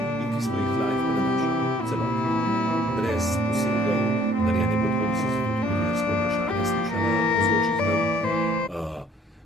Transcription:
Already playing: A#2 D4
0.01 D3
0.26 A#2
0.49 G2 C3 E4 G4
0.74 C3
0.95 E3
1.17 G3
1.39 E3
1.62 C3
1.81 A#2 C4 E4
2.04 C3
2.24 E3
2.46 G3
2.67 E3
2.87 C3
3.09 F2 A2 D4
3.31 A2
3.53 C3
3.74 F3
3.95 C3
4.17 A2
4.38 F2 C4
4.59 A2
4.81 C3
5.02 F3
5.23 C3
5.45 A2
5.62 G2 F3 A#3 D4
6.08 G2 F3 A#3
6.49 G2 F3 A#3 G4
6.93 G2 E3 A#3 A#4
7.36 G2 E3 A#3
7.79 G2 E3 A#3 D5
8.21 A2 E3 A3 C5
8.64 A3

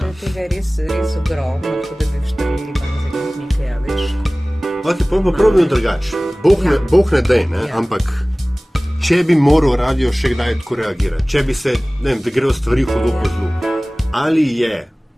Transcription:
0.01 mid tom
0.26 floor tom
0.51 A1, kick, closed hi-hat
0.89 C#2 E4 A4 C#5, closed hi-hat
1.08 closed hi-hat
1.26 E2, kick, cross-stick, closed hi-hat
1.63 E4 A4 C#5, closed hi-hat
1.84 cross-stick, closed hi-hat
2.00 B1, kick, closed hi-hat
2.38 B1 D4 F#4 B4, closed hi-hat
2.58 closed hi-hat
2.75 D2, kick, cross-stick, closed hi-hat
3.13 D4 F#4 B4, open hi-hat
3.33 closed hi-hat
3.51 G1, kick, closed hi-hat
3.88 B1 D4 G4 B4, closed hi-hat
4.08 closed hi-hat
4.25 D2, kick, cross-stick, closed hi-hat
4.63 D4 G4 B4, closed hi-hat
4.83 closed hi-hat
5.00 E1, kick, closed hi-hat
5.38 E1 E4 G4 B4, closed hi-hat
5.57 closed hi-hat
5.75 G1, kick, cross-stick, closed hi-hat
6.12 E4 G4 B4, open hi-hat
6.32 closed hi-hat
6.50 A1, kick, closed hi-hat
6.88 C#2, closed hi-hat
7.08 closed hi-hat
7.25 E2, kick, cross-stick, closed hi-hat
7.63 closed hi-hat
7.83 closed hi-hat
8.00 B1, kick, closed hi-hat
8.39 B1, closed hi-hat
8.57 closed hi-hat
8.75 D2, kick, cross-stick, closed hi-hat
9.13 open hi-hat
9.33 closed hi-hat
9.50 G1, kick, closed hi-hat
9.88 B1, closed hi-hat
10.08 closed hi-hat
10.25 D2, kick, cross-stick, closed hi-hat
10.63 closed hi-hat
10.83 closed hi-hat
11.00 E1, kick, closed hi-hat
11.19 kick
11.38 E1, closed hi-hat
11.57 closed hi-hat
11.75 G1, kick, cross-stick, closed hi-hat
12.12 open hi-hat
12.32 closed hi-hat
12.50 A1, kick, closed hi-hat
12.70 A2 E3
12.87 C#2 F#3 E4 F#4 A4 C#5, closed hi-hat
13.07 closed hi-hat
13.25 E2, kick, cross-stick, closed hi-hat
13.62 E3 E4 A4 C#5, closed hi-hat
13.83 closed hi-hat
13.99 B1, kick, closed hi-hat

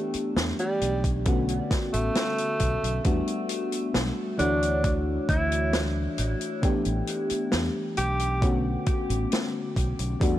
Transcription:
Already playing: E3 A3 B3 D4 G4
0.14 muted fretless electric bass stroke, closed hi-hat
0.36 E2, snare, closed hi-hat
0.59 G3, closed hi-hat
0.81 B1, closed hi-hat
1.04 kick, closed hi-hat
1.25 D3 A3 B3 C#4 F#4, kick, closed hi-hat
1.48 closed hi-hat
1.71 kick, snare, closed hi-hat
1.93 A1 A3, closed hi-hat
2.15 snare, closed hi-hat
2.38 closed hi-hat
2.60 B1, kick, closed hi-hat
2.83 B1, closed hi-hat
3.04 E2 G3 A3 B3 D4 F#4, kick, closed hi-hat
3.27 closed hi-hat
3.49 closed hi-hat
3.72 closed hi-hat
3.94 B1, snare, closed hi-hat
4.38 D2 E3 A3 D4 F#4 C#5, closed hi-hat
4.62 closed hi-hat
4.84 kick, closed hi-hat
5.29 D2 E4, kick, closed hi-hat
5.52 closed hi-hat
5.73 snare, closed hi-hat
6.18 A1, closed hi-hat
6.41 closed hi-hat
6.62 E3 A3 B3 D4 G4, muted fretless electric bass stroke, kick, closed hi-hat
6.85 A1, closed hi-hat
7.07 closed hi-hat
7.30 muted fretless electric bass stroke, closed hi-hat
7.52 E2, snare, closed hi-hat
7.97 B1 G4, closed hi-hat
8.19 closed hi-hat
8.40 D3 A3 B3 C#4 F#4, kick, closed hi-hat
8.86 kick, closed hi-hat
9.10 A1, closed hi-hat
9.32 snare, closed hi-hat
9.76 B1, kick, closed hi-hat
9.99 B1, closed hi-hat
10.20 E2 G3 A3 B3 D4 F#4, kick, closed hi-hat

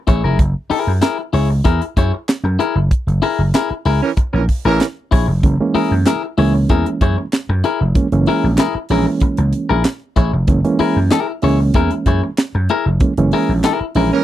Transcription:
0.07 A1 E4 G#4 C#5, kick, closed hi-hat
0.24 F1 E4 G#4 A#4
0.39 F#1, kick, closed hi-hat
0.70 E4 G#4 A#4, muted slap bass stroke, open hi-hat
0.87 F#2
1.01 E4 G#4 A#4, snare, clap, closed hi-hat
1.19 muted clean electric guitar stroke
1.33 C#2 E4 G#4 C#5, open hi-hat
1.50 muted clean electric guitar stroke
1.65 E2 E4 G#4 A#4, kick, closed hi-hat
1.82 muted clean electric guitar stroke, closed hi-hat
1.97 F#2 E4 G#4 C#5, kick, closed hi-hat
2.14 muted clean electric guitar stroke
2.28 snare, clap, closed hi-hat
2.44 F#2, muted clean electric guitar stroke
2.59 E4 G#4 A#4, closed hi-hat
2.75 F#1, muted clean electric guitar stroke
2.91 kick, closed hi-hat
3.07 F#1, closed hi-hat
3.22 E4 G#4 A#4, open hi-hat
3.39 F#1
3.54 E4 G#4 A#4, snare, clap, closed hi-hat
3.71 muted clean electric guitar stroke, muted slap bass stroke
3.85 C#2 E4 G#4 A#4, open hi-hat
4.02 E3 C#4 A#4
4.17 muted clean electric guitar stroke, muted slap bass stroke, kick, closed hi-hat
4.33 A#1 E3 C#4 A#4, muted clean electric guitar stroke
4.49 kick, open hi-hat
4.65 A1 E3 C#4 E4 G#4 A#4
4.80 muted clean electric guitar stroke, snare, clap, closed hi-hat
5.11 A#1 E4 G#4 C#5, kick, open hi-hat
5.28 F1, muted clean electric guitar stroke
5.43 F#1 E3 G#3 A#3 C#4, kick, closed hi-hat
5.61 E3 G#3 A#3 C#4
5.75 E4 G#4 A#4, muted slap bass stroke, open hi-hat
5.91 F#2
6.06 E4 G#4 A#4, snare, clap, closed hi-hat
6.23 muted clean electric guitar stroke
6.38 C#2 E3 G#3 A#3 C#4 E4 G#4 C#5, open hi-hat
6.55 muted clean electric guitar stroke
6.69 E2 E4 G#4 A#4, kick, closed hi-hat
6.86 muted clean electric guitar stroke, closed hi-hat
7.01 F#2 E4 G#4 C#5, kick, closed hi-hat
7.18 muted clean electric guitar stroke
7.32 snare, clap, closed hi-hat
7.49 F#2, muted clean electric guitar stroke
7.64 E4 G#4 A#4, closed hi-hat
7.81 F1, muted clean electric guitar stroke
7.95 E3 G#3 A#3 C#4, kick, closed hi-hat
8.12 F#1 E3 G#3 A#3 C#4, closed hi-hat
8.26 E4 G#4 A#4, open hi-hat
8.44 A#1
8.58 E4 G#4 A#4, snare, clap, closed hi-hat
8.75 muted slap bass stroke, muted clean electric guitar stroke
8.89 A#1 E3 G#3 A#3 C#4 E4 G#4 A#4, open hi-hat
9.07 muted clean electric guitar stroke
9.20 muted slap bass stroke, muted clean electric guitar stroke, kick, closed hi-hat
9.37 C#2, muted clean electric guitar stroke, closed hi-hat
9.53 closed hi-hat
9.69 A#1 E4 G#4 A#4
9.84 muted clean electric guitar stroke, snare, clap, closed hi-hat
10.16 A1 E4 G#4 C#5, kick, closed hi-hat
10.33 F1, muted clean electric guitar stroke
10.47 F#1 E3 G#3 A#3 C#4, kick, closed hi-hat
10.65 E3 G#3 A#3 C#4, closed hi-hat
10.79 E4 G#4 A#4, muted slap bass stroke, open hi-hat
10.96 F#2
11.11 E4 G#4 A#4, snare, clap, closed hi-hat
11.28 muted clean electric guitar stroke
11.42 C#2 E3 G#3 A#3 C#4 E4 G#4 C#5, open hi-hat
11.60 muted clean electric guitar stroke
11.74 E2 E4 G#4 A#4, kick, closed hi-hat
11.91 muted clean electric guitar stroke, closed hi-hat
12.06 F#2 E4 G#4 C#5, kick, closed hi-hat
12.24 muted clean electric guitar stroke
12.37 snare, clap, closed hi-hat
12.55 F#2, muted clean electric guitar stroke
12.69 E4 G#4 A#4, closed hi-hat
12.86 F1, muted clean electric guitar stroke
13.00 E3 G#3 A#3 C#4, kick, closed hi-hat
13.17 F#1 E3 G#3 A#3 C#4, closed hi-hat
13.32 E4 G#4 A#4, open hi-hat
13.49 A#1
13.64 E4 G#4 A#4, snare, clap, closed hi-hat
13.81 muted slap bass stroke, muted clean electric guitar stroke
13.95 A#1 E3 G#3 A#3 C#4 E4 G#4 A#4, open hi-hat
14.12 E3 C#4 A#4

